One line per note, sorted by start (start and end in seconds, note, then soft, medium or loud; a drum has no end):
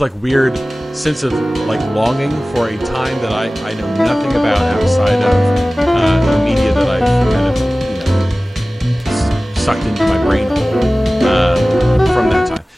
0.29 1.30 D2 soft
0.29 1.31 D3 soft
0.29 1.31 C4 soft
0.29 1.32 E4 soft
0.29 kick soft
0.29 ride soft
0.34 1.30 F#4 soft
0.55 kick soft
0.55 hi-hat pedal medium
0.55 ride medium
0.70 ride soft
0.81 kick soft
1.05 kick soft
1.05 hi-hat pedal soft
1.05 ride soft
1.20 ride soft
1.30 1.81 G#2 medium
1.30 1.81 D#3 soft
1.30 1.78 B3 soft
1.30 1.82 F#4 soft
1.30 1.82 A#4 medium
1.30 kick soft
1.30 ride soft
1.55 1.66 B4 soft
1.55 kick soft
1.55 hi-hat pedal medium
1.55 ride medium
1.61 1.71 C#5 soft
1.68 1.76 D#5 soft
1.68 ride soft
1.74 2.28 C#2 medium
1.74 2.27 C#3 soft
1.74 1.83 F#5 soft
1.80 2.30 B3 soft
1.80 2.31 E4 soft
1.80 kick soft
1.80 ride soft
1.84 2.33 F4 soft
1.84 2.34 A4 soft
2.06 kick soft
2.06 hi-hat pedal soft
2.06 ride medium
2.26 3.29 F#2 soft
2.26 3.30 C#3 soft
2.31 3.29 A#3 soft
2.31 3.33 F4 soft
2.31 kick soft
2.31 ride soft
2.37 3.34 G#4 soft
2.56 kick soft
2.56 hi-hat pedal soft
2.56 ride medium
2.79 3.30 F#3 soft
2.79 3.31 C4 soft
2.79 3.32 F#4 soft
2.79 2.97 A#4 soft
2.79 kick soft
2.79 ride soft
2.95 3.11 A#4 soft
2.95 ride soft
3.05 3.21 C5 soft
3.05 kick soft
3.05 hi-hat pedal soft
3.05 ride medium
3.15 3.27 C#5 soft
3.22 4.29 A2 soft
3.22 3.35 F5 soft
3.29 3.78 E3 soft
3.29 4.31 A#3 soft
3.29 kick soft
3.29 ride soft
3.34 4.33 C#4 soft
3.34 4.34 G4 soft
3.56 kick soft
3.56 hi-hat pedal soft
3.56 ride medium
3.70 ride soft
3.80 4.31 E3 soft
3.80 4.31 A3 soft
3.80 4.32 E4 soft
3.80 kick soft
3.95 4.07 E4 medium
3.95 ride soft
4.06 4.21 D4 medium
4.06 kick soft
4.06 hi-hat pedal soft
4.06 ride soft
4.20 ride soft
4.25 4.33 C#4 medium
4.30 4.56 D2 medium
4.30 kick soft
4.30 ride medium
4.35 4.47 D4 medium
4.51 4.54 C4 medium
4.56 4.81 E2 medium
4.56 4.77 B3 medium
4.56 kick soft
4.56 hi-hat pedal soft
4.56 ride medium
4.71 4.81 F#3 medium
4.71 4.81 A3 medium
4.71 4.81 C4 medium
4.71 4.81 E4 medium
4.71 ride soft
4.75 4.87 A3 medium
4.81 5.06 F#2 medium
4.81 kick soft
4.81 ride medium
4.85 5.12 C4 medium
5.07 5.31 A2 medium
5.07 5.23 B3 medium
5.07 kick soft
5.07 hi-hat pedal soft
5.07 ride medium
5.21 5.55 F3 medium
5.21 5.55 A3 medium
5.21 5.55 B3 medium
5.21 5.55 D4 medium
5.21 ride soft
5.26 5.70 B3 medium
5.32 5.56 G2 medium
5.32 kick soft
5.32 ride medium
5.56 5.81 E2 medium
5.56 kick soft
5.56 hi-hat pedal medium
5.56 ride medium
5.71 ride soft
5.77 5.84 D4 medium
5.81 5.91 D2 medium
5.81 kick soft
5.81 ride medium
5.86 5.98 F4 loud
5.91 5.98 B1 medium
5.97 6.06 G1 medium
5.97 snare soft
6.02 6.23 E4 loud
6.06 6.31 B1 medium
6.06 kick soft
6.06 hi-hat pedal soft
6.06 ride medium
6.21 6.30 F#3 medium
6.21 6.31 A3 medium
6.21 6.31 C4 medium
6.21 6.31 E4 medium
6.21 snare soft
6.21 ride soft
6.26 6.53 D4 medium
6.31 6.56 A1 medium
6.31 kick soft
6.31 ride soft
6.47 6.74 C4 medium
6.47 snare soft
6.56 6.80 D2 medium
6.56 kick soft
6.56 snare soft
6.56 hi-hat pedal medium
6.56 ride medium
6.71 kick medium
6.71 ride soft
6.75 6.86 D4 medium
6.81 7.05 C2 medium
6.81 kick soft
6.81 ride medium
6.85 6.98 C4 medium
7.01 7.22 B3 loud
7.06 7.31 B1 medium
7.06 kick soft
7.06 hi-hat pedal medium
7.06 ride medium
7.21 7.30 G3 medium
7.21 7.30 B3 medium
7.21 7.30 C4 medium
7.21 7.31 E4 medium
7.21 ride soft
7.25 7.37 A3 medium
7.31 7.55 A1 medium
7.31 kick soft
7.31 ride medium
7.35 7.51 D4 loud
7.50 7.58 C4 medium
7.56 7.80 C2 medium
7.56 kick soft
7.56 hi-hat pedal medium
7.56 ride medium
7.60 8.19 C4 medium
7.71 ride soft
7.81 8.06 D2 medium
7.81 kick soft
7.81 ride medium
7.95 ride soft
8.06 8.30 F#2 medium
8.06 8.20 F#3 medium
8.06 8.20 A3 medium
8.06 8.20 C4 medium
8.06 8.20 E4 medium
8.06 kick soft
8.06 hi-hat pedal medium
8.06 ride medium
8.20 ride soft
8.30 8.55 G2 medium
8.30 kick soft
8.30 ride medium
8.55 8.81 A2 medium
8.55 kick soft
8.55 hi-hat pedal medium
8.55 ride medium
8.80 8.95 B2 medium
8.80 kick soft
8.80 ride medium
8.97 muted upright bass stroke soft
9.05 9.31 G2 medium
9.05 9.31 A3 medium
9.05 9.31 B3 medium
9.05 9.31 D4 medium
9.05 9.32 F4 medium
9.05 kick soft
9.05 snare soft
9.05 hi-hat pedal soft
9.05 ride medium
9.21 kick soft
9.31 9.56 G#2 medium
9.31 kick soft
9.31 ride medium
9.56 9.81 E2 medium
9.56 9.93 A#3 soft
9.56 9.93 B3 soft
9.56 9.94 D4 soft
9.56 9.94 F4 medium
9.56 kick soft
9.56 hi-hat pedal medium
9.56 ride medium
9.71 snare soft
9.81 10.06 D2 medium
9.81 kick soft
9.81 ride medium
9.96 10.21 E4 medium
9.96 ride medium
10.06 10.31 C#2 medium
10.06 kick soft
10.06 hi-hat pedal medium
10.21 10.30 A3 medium
10.21 10.31 C4 medium
10.21 10.37 D4 medium
10.21 10.31 E4 medium
10.21 10.31 F#4 medium
10.31 10.56 D2 medium
10.31 kick soft
10.31 ride medium
10.35 10.48 C4 medium
10.50 10.58 D4 medium
10.56 10.81 A1 medium
10.56 kick soft
10.56 hi-hat pedal medium
10.56 ride medium
10.60 10.75 C4 medium
10.71 10.80 A3 medium
10.71 10.85 B3 medium
10.71 10.81 C4 medium
10.71 10.81 E4 medium
10.71 10.81 F#4 medium
10.81 11.06 C2 medium
10.81 11.22 A3 medium
10.81 kick soft
10.81 ride medium
11.06 11.31 D2 medium
11.06 kick soft
11.06 hi-hat pedal soft
11.06 ride medium
11.20 11.30 A3 medium
11.20 11.30 C4 medium
11.20 11.31 D#4 medium
11.20 11.31 F#4 medium
11.20 snare medium
11.20 ride medium
11.24 11.94 C4 medium
11.33 11.55 B1 medium
11.56 11.80 A1 medium
11.56 11.70 G#3 medium
11.56 11.70 B3 soft
11.56 11.70 D4 soft
11.56 11.71 F4 medium
11.56 kick soft
11.56 hi-hat pedal medium
11.56 ride medium
11.71 11.94 A3 soft
11.71 11.94 C4 soft
11.71 11.94 D#4 soft
11.71 11.95 F#4 medium
11.71 ride soft
11.80 12.06 B1 medium
11.80 kick soft
11.80 ride medium
11.96 12.05 G4 loud
11.96 kick medium
12.06 12.15 D#2 loud
12.06 12.10 E4 medium
12.06 12.26 F#4 medium
12.06 kick soft
12.06 hi-hat pedal medium
12.06 ride medium
12.15 12.22 B1 medium
12.22 12.30 A1 medium
12.22 12.31 G3 medium
12.22 12.31 B3 medium
12.22 12.31 D4 medium
12.22 12.33 E4 medium
12.22 12.31 F#4 medium
12.31 12.45 E2 medium
12.31 12.47 F#4 loud
12.31 kick soft
12.31 ride soft
12.47 12.57 E4 medium
12.47 muted upright bass stroke soft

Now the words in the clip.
like weird sense of like longing for a time that I I know nothing about outside of uh, the media that I've kind of you know in, sucked into my brain hole um, from that time.